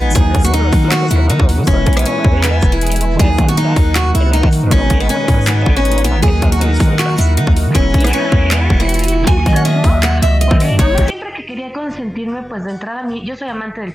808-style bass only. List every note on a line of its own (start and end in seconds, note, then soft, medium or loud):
0.07 0.15 G#1 loud
0.16 0.34 D#2 loud
0.35 0.71 D#2 loud
0.73 1.09 D#3 loud
1.11 1.31 D#2 loud
1.30 1.39 D#3 loud
1.40 1.60 D#2 loud
1.59 1.67 D#3 loud
1.67 1.86 E1 loud
1.87 2.05 B1 loud
2.25 2.61 E2 loud
2.63 3.17 E1 loud
3.19 3.38 D#2 loud
3.38 3.75 D#3 loud
3.76 4.13 D#2 loud
4.14 4.42 C#2 loud
4.43 4.64 D#3 loud
4.62 4.71 F#2 loud
4.71 4.90 G#1 loud
4.90 5.09 G#1 loud
5.28 5.65 G#2 loud
5.66 6.06 G#1 loud
6.04 6.16 B1 loud
6.14 6.23 G#1 loud
6.23 6.41 D#2 loud
6.42 6.79 D#2 loud
6.80 7.17 D#3 loud
7.18 7.39 D#2 loud
7.37 7.47 D#3 medium
7.47 7.68 D#2 loud
7.66 7.75 D#3 loud
7.75 7.93 E1 loud
7.94 8.12 B1 loud
8.32 8.69 E2 loud
8.70 9.25 E1 loud
9.27 9.45 D#2 loud
9.46 9.83 D#3 loud
9.84 10.20 D#2 loud
10.22 10.50 C#2 loud
10.51 10.72 D#3 loud
10.70 10.79 F#2 loud
10.79 10.97 G#1 loud
10.98 11.10 G#1 loud